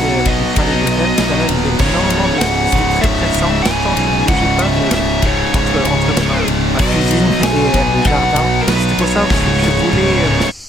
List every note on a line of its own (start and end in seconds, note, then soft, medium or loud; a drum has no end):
0.00 0.44 B1 loud
0.00 0.25 B2 loud
0.00 0.26 F#3 loud
0.00 0.27 B3 loud
0.00 0.28 F#5 loud
0.25 1.18 B3 loud
0.25 1.46 D#5 medium
0.25 kick medium
0.25 ride medium
0.30 1.19 B2 medium
0.30 1.19 F#3 medium
0.56 0.81 B1 loud
0.56 1.78 B2 medium
0.56 1.80 F#3 medium
0.56 1.80 B3 medium
0.56 kick loud
0.56 ride loud
0.87 1.12 B1 medium
0.87 ride medium
1.18 1.43 B1 loud
1.18 1.79 B2 medium
1.18 snare loud
1.18 ride loud
1.22 1.80 F#3 medium
1.22 1.81 B3 loud
1.49 1.74 D#1 medium
1.49 ride medium
1.79 2.29 C#1 loud
1.79 2.75 C#2 medium
1.79 2.73 G#2 loud
1.79 2.38 C#5 loud
1.79 kick loud
1.79 crash loud
1.83 2.72 C#3 loud
2.10 ride medium
2.38 2.66 C#1 medium
2.38 3.04 F#5 loud
2.38 snare loud
2.38 ride loud
2.72 2.98 C#1 loud
2.72 3.64 C#2 medium
2.72 3.65 G#2 medium
2.72 3.65 C#3 loud
2.72 kick medium
2.72 ride medium
3.01 3.29 C#1 loud
3.01 4.25 C#2 loud
3.01 4.27 G#2 medium
3.01 4.27 C#3 loud
3.01 3.67 E5 loud
3.01 kick loud
3.01 ride loud
3.34 3.60 C#1 loud
3.34 ride medium
3.62 3.91 C#1 loud
3.62 4.26 C#2 medium
3.62 4.23 G#5 loud
3.62 snare loud
3.62 ride loud
3.67 4.27 G#2 medium
3.67 4.28 C#3 loud
3.97 4.22 B1 loud
3.97 ride medium
4.27 4.78 C#1 loud
4.27 5.20 C#2 medium
4.27 5.20 G#2 loud
4.27 5.21 C#3 loud
4.27 4.61 F#5 loud
4.27 kick loud
4.27 ride loud
4.59 4.93 E5 loud
4.59 ride medium
4.91 5.41 C#1 loud
4.91 5.25 E5 loud
4.91 snare loud
4.91 ride loud
5.22 6.15 C#2 medium
5.22 6.15 G#2 medium
5.22 6.14 C#3 medium
5.22 kick medium
5.22 ride medium
5.26 6.45 C#5 medium
5.53 5.79 C#1 loud
5.53 6.76 C#2 medium
5.53 6.77 G#2 medium
5.53 6.78 C#3 loud
5.53 kick loud
5.53 ride loud
5.85 6.10 C#1 loud
5.85 ride medium
6.17 6.41 C#1 loud
6.17 6.77 C#2 medium
6.17 6.78 G#2 medium
6.17 6.78 C#3 loud
6.17 snare loud
6.17 ride loud
6.48 6.72 C#1 medium
6.48 ride medium
6.79 7.29 B1 loud
6.79 7.71 B2 loud
6.79 7.72 F#3 loud
6.79 7.72 B3 loud
6.79 7.44 D#5 loud
6.79 kick loud
6.79 crash loud
7.11 ride medium
7.41 7.66 B1 medium
7.41 8.06 G#5 loud
7.41 snare loud
7.41 ride loud
7.73 7.98 B1 loud
7.73 8.66 B2 medium
7.73 8.66 F#3 medium
7.73 8.65 B3 loud
7.73 kick medium
7.73 ride medium
8.05 8.30 B1 loud
8.05 9.28 B2 medium
8.05 9.29 F#3 loud
8.05 9.29 B3 loud
8.05 8.62 F#5 loud
8.05 kick loud
8.05 ride loud
8.34 8.59 B1 loud
8.34 ride medium
8.61 8.67 A#4 medium
8.67 8.92 B1 loud
8.67 9.28 B2 medium
8.67 9.28 F#3 medium
8.67 9.29 B3 loud
8.67 9.00 B4 medium
8.67 snare loud
8.67 ride loud
8.98 9.23 B1 loud
8.98 10.52 C#5 medium
8.98 ride medium
9.30 9.80 C#1 loud
9.30 10.22 C#2 medium
9.30 10.23 G#2 loud
9.30 10.22 C#3 loud
9.30 kick loud
9.30 snare medium
9.46 high tom medium
9.62 snare medium
9.77 high tom medium
9.93 10.42 C#1 loud
9.93 mid tom loud
10.08 mid tom medium
10.23 10.52 C#2 medium
10.23 10.52 G#2 medium
10.23 10.52 C#3 medium
10.23 mid tom medium
10.40 snare medium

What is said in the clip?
Euh, vous parlez de rêve tout à l'heure, il y avait énormément de. C'était très pressant. Pourtant, je bougeais pas de entre entre ma, cuisine et euh, le jardin. C'était pour ça aussi que je voulais euh,